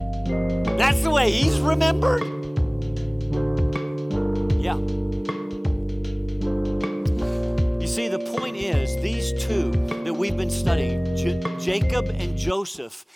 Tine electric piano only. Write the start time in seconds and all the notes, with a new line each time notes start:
Already playing: F3 C4 G4 A#4 D#5
0.26 F3 C4 G4
0.31 A#4 D#5
0.64 A3 E4 G4
0.69 B4 C#5
1.41 D3 D4 F#4
1.46 A4 C5
3.31 D3 D4 F#4
3.35 A4 C5
4.10 G3 D4 F4
4.15 A4 A#4
6.41 G3 D4 F4
6.45 A4 C5
7.16 A#3 F4 G4
7.21 C5 D5
9.48 A#3 F4 G4
9.53 C5 D5
10.63 F3 C4 G4
10.68 A#4 D#5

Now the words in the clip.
That's the way he's remembered. Yeah. You see, the point is, these two that we've been studying, J- Jacob and Joseph,